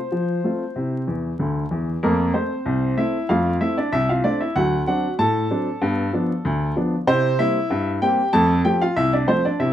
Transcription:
0.00 1.01 C5 medium
0.12 0.39 F3 medium
0.44 0.62 A3 soft
0.44 0.62 C4 soft
0.44 0.62 F4 soft
0.76 1.03 C3 medium
0.76 0.95 E4 soft
1.07 1.32 E2 medium
1.07 1.32 E3 medium
1.39 1.64 D2 medium
1.39 1.63 D3 medium
1.71 1.95 E2 medium
1.71 1.95 E3 medium
2.03 2.30 F2 medium
2.03 2.22 A3 soft
2.03 2.33 A#3 medium
2.03 2.33 A#4 medium
2.34 2.52 A3 soft
2.34 2.94 C4 soft
2.34 2.95 C5 medium
2.65 2.93 C2 medium
2.97 3.15 A3 soft
2.97 3.15 C4 medium
2.97 3.28 E4 medium
2.97 3.28 E5 medium
3.29 3.56 F2 medium
3.29 3.48 A3 soft
3.29 3.60 F4 medium
3.29 3.55 F5 medium
3.61 3.79 A3 soft
3.61 3.79 C4 soft
3.61 3.77 E4 medium
3.61 3.77 E5 medium
3.78 3.93 D4 medium
3.78 3.93 D5 medium
3.92 4.20 C2 medium
3.92 4.08 E4 medium
3.92 4.09 E5 medium
4.09 4.24 F4 medium
4.09 4.25 F5 medium
4.24 4.41 A3 soft
4.24 4.42 C4 soft
4.24 4.40 D4 medium
4.24 4.40 D5 medium
4.41 4.56 E4 medium
4.41 4.56 E5 medium
4.55 4.83 D2 medium
4.55 4.74 F#3 medium
4.55 4.86 F#4 medium
4.55 4.81 F#5 medium
4.87 5.05 F#3 soft
4.87 5.05 C4 soft
4.87 5.05 D4 medium
4.87 5.17 F#4 medium
4.87 5.13 F#5 medium
5.19 5.46 A2 medium
5.19 6.73 A4 medium
5.19 6.72 A5 medium
5.50 5.68 F#3 soft
5.50 5.68 C4 soft
5.50 5.68 D4 medium
5.82 6.08 G2 medium
5.82 6.00 B3 soft
6.13 6.30 F3 soft
6.13 6.31 B3 medium
6.13 6.31 D4 soft
6.45 6.71 D2 medium
6.76 6.93 F3 soft
6.76 6.94 B3 soft
6.76 6.94 D4 medium
7.07 7.34 C3 medium
7.07 7.37 C4 medium
7.07 7.26 E4 medium
7.07 7.37 C5 loud
7.39 7.56 G3 medium
7.39 7.57 A#3 medium
7.39 7.57 C4 medium
7.39 7.98 E4 medium
7.39 7.89 E5 loud
7.70 7.97 G2 medium
8.02 8.19 G3 soft
8.02 8.19 A#3 medium
8.02 8.20 C4 medium
8.02 8.32 G4 medium
8.02 8.32 G5 loud
8.33 8.60 F2 medium
8.33 8.52 A3 medium
8.33 8.63 A4 medium
8.33 8.58 A5 loud
8.65 8.82 F3 medium
8.65 8.83 A3 soft
8.65 8.83 C4 medium
8.65 8.80 G4 medium
8.65 8.81 G5 medium
8.82 8.96 F4 medium
8.82 8.97 F5 medium
8.97 9.23 C2 medium
8.97 9.12 E4 medium
8.97 9.12 E5 loud
9.13 9.28 D4 medium
9.13 9.29 D5 medium
9.28 9.46 F3 soft
9.28 9.46 A3 soft
9.28 9.43 C4 medium
9.28 9.44 C5 medium
9.45 9.60 D4 medium
9.45 9.60 D5 medium
9.60 9.72 C3 medium
9.60 9.72 E4 medium
9.60 9.72 E5 medium

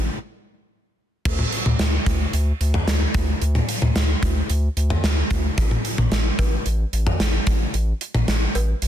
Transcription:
1.25 1.44 D2 loud
1.25 kick loud
1.25 crash loud
1.39 mid tom medium
1.52 closed hi-hat medium
1.66 1.75 D2 medium
1.66 mid tom loud
1.79 1.98 D2 loud
1.79 snare loud
1.79 closed hi-hat medium
2.06 2.25 D2 loud
2.06 kick medium
2.06 closed hi-hat medium
2.33 2.52 D2 loud
2.33 closed hi-hat medium
2.61 2.79 D2 loud
2.61 closed hi-hat medium
2.74 mid tom loud
2.88 3.06 D2 loud
2.88 snare loud
2.88 closed hi-hat medium
3.14 3.33 D2 loud
3.14 kick loud
3.14 closed hi-hat medium
3.42 3.61 D2 loud
3.42 closed hi-hat medium
3.55 mid tom medium
3.69 closed hi-hat medium
3.82 3.92 D2 loud
3.82 mid tom loud
3.96 4.15 D2 loud
3.96 snare loud
3.96 closed hi-hat medium
4.23 4.42 D2 loud
4.23 kick medium
4.23 closed hi-hat medium
4.50 4.69 D2 loud
4.50 closed hi-hat medium
4.77 4.96 D2 medium
4.77 closed hi-hat medium
4.90 mid tom loud
5.04 5.23 D2 loud
5.04 snare loud
5.04 closed hi-hat medium
5.30 5.50 D2 loud
5.30 kick medium
5.30 closed hi-hat medium
5.58 5.77 A1 loud
5.58 kick loud
5.58 closed hi-hat medium
5.71 mid tom medium
5.85 closed hi-hat medium
5.98 6.08 A1 loud
5.98 mid tom loud
6.12 6.31 A1 loud
6.12 snare loud
6.12 closed hi-hat medium
6.39 6.58 A1 loud
6.39 kick medium
6.39 closed hi-hat medium
6.39 cowbell medium
6.66 6.85 A1 loud
6.66 closed hi-hat medium
6.93 7.12 A1 medium
6.93 closed hi-hat medium
7.07 mid tom loud
7.20 7.39 A1 loud
7.20 snare loud
7.20 closed hi-hat medium
7.47 7.66 A1 loud
7.47 kick medium
7.47 closed hi-hat medium
7.74 7.93 A1 loud
7.74 closed hi-hat medium
8.01 closed hi-hat medium
8.14 8.24 A1 loud
8.14 mid tom loud
8.28 8.47 A1 loud
8.28 snare loud
8.28 closed hi-hat medium
8.55 8.74 A1 loud
8.55 closed hi-hat medium
8.55 cowbell medium
8.82 8.87 A1 loud
8.82 closed hi-hat medium

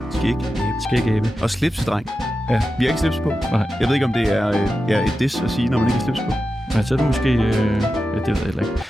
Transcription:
0.00 0.11 C2 medium
0.00 0.13 C2 medium
0.00 0.11 E3 medium
0.00 0.12 G3 medium
0.00 0.12 B3 medium
0.00 0.12 D4 medium
0.13 0.53 B1 medium
0.13 0.77 E3 medium
0.13 0.78 G3 medium
0.13 0.78 B3 medium
0.13 0.78 D4 medium
0.13 kick soft
0.13 snare medium
0.13 hi-hat pedal medium
0.42 snare soft
0.54 0.95 A1 medium
0.54 brush sweep soft
0.54 kick soft
0.54 snare soft
0.60 0.84 A5 medium
0.85 0.93 G5 medium
0.96 1.36 G1 medium
0.96 1.21 E3 medium
0.96 1.21 G3 soft
0.96 1.21 B3 soft
0.96 1.22 D4 medium
0.96 kick soft
0.96 snare medium
0.96 hi-hat pedal soft
1.23 snare soft
1.37 1.77 F#1 medium
1.37 brush sweep soft
1.37 kick soft
1.37 snare soft
1.78 2.04 A1 medium
1.78 kick soft
1.78 snare medium
1.78 hi-hat pedal medium
2.05 2.20 G#5 medium
2.05 muted upright bass stroke soft
2.05 snare soft
2.19 2.59 B1 medium
2.19 2.47 A5 medium
2.19 brush sweep soft
2.19 kick soft
2.19 snare soft
2.48 2.61 G#5 medium
2.59 2.73 D#2 medium
2.59 2.89 F#5 medium
2.59 kick soft
2.59 snare medium
2.59 hi-hat pedal medium
2.73 2.86 B1 soft
2.86 3.00 A1 medium
2.86 3.39 E3 medium
2.86 3.39 G3 medium
2.86 3.40 B3 medium
2.86 3.40 D4 medium
2.86 3.01 E5 medium
2.86 snare soft
3.00 3.41 E2 medium
3.00 3.29 D5 medium
3.00 brush sweep soft
3.00 kick soft
3.00 snare soft
3.30 3.43 E5 medium
3.41 3.82 F2 medium
3.41 3.70 G5 medium
3.41 kick soft
3.41 snare medium
3.41 hi-hat pedal medium
3.69 3.84 F5 medium
3.69 snare soft
3.83 4.09 G2 medium
3.83 3.86 F#5 medium
3.83 brush sweep soft
3.83 kick soft
3.83 snare soft
3.87 4.12 G5 medium
4.10 4.25 F5 medium
4.10 muted upright bass stroke soft
4.24 4.49 A2 medium
4.24 kick soft
4.24 snare medium
4.24 hi-hat pedal medium
4.29 4.53 E5 medium
4.50 5.04 F3 medium
4.50 5.04 A3 medium
4.50 5.04 B3 medium
4.50 5.05 D4 medium
4.50 muted upright bass stroke soft
4.50 snare soft
4.54 4.66 G5 loud
4.65 5.05 B2 medium
4.65 brush sweep soft
4.65 kick soft
4.65 snare soft
4.70 4.95 F5 medium
4.95 5.02 A5 medium
5.06 5.46 D2 medium
5.06 kick soft
5.06 snare medium
5.06 hi-hat pedal medium
5.34 5.72 F3 medium
5.34 5.73 G#3 medium
5.34 5.73 B3 medium
5.34 5.73 D4 medium
5.34 snare soft
5.47 5.87 E2 medium
5.47 brush sweep soft
5.47 kick soft
5.47 snare soft
5.75 6.27 F3 medium
5.75 6.27 G#3 medium
5.75 6.27 B3 medium
5.75 6.27 D4 medium
5.75 5.89 A5 medium
5.88 6.14 G#1 medium
5.88 6.17 G#5 medium
5.88 kick soft
5.88 snare medium
5.88 hi-hat pedal medium
6.14 6.30 F#5 medium
6.14 muted upright bass stroke soft
6.14 snare soft
6.29 6.69 A1 medium
6.29 6.95 G5 medium
6.29 brush sweep soft
6.29 kick soft
6.29 snare soft
6.70 7.10 B1 medium
6.70 kick soft
6.70 snare medium
6.70 hi-hat pedal medium
6.96 7.36 G3 medium
6.96 7.36 B3 medium
6.96 7.36 C4 medium
6.96 7.36 D4 medium
6.96 7.11 E5 medium
6.96 snare soft
7.11 7.51 C2 medium
7.11 7.40 D5 medium
7.11 brush sweep soft
7.11 kick soft
7.11 snare soft
7.37 7.90 G3 medium
7.37 7.90 B3 medium
7.37 7.91 C4 medium
7.37 7.91 E4 medium
7.37 7.53 G4 medium
7.52 7.92 D2 medium
7.52 kick soft
7.52 snare medium
7.52 hi-hat pedal medium
7.57 7.82 B4 medium
7.80 7.95 E5 loud
7.80 snare soft
7.93 8.33 E2 medium
7.93 8.18 G3 medium
7.93 8.18 A#3 medium
7.93 8.18 D4 medium
7.93 8.19 E4 medium
7.93 8.22 D5 medium
7.93 brush sweep soft
7.93 kick soft
7.93 snare soft
8.24 8.31 G4 medium
8.34 8.74 D2 medium
8.34 kick soft
8.34 snare medium
8.34 hi-hat pedal medium
8.60 8.73 G3 medium
8.60 8.73 A#3 medium
8.60 8.74 C#4 medium
8.60 8.74 F4 medium
8.60 snare soft
8.75 8.82 D#2 medium
8.75 brush sweep soft
8.75 kick soft
8.75 snare soft

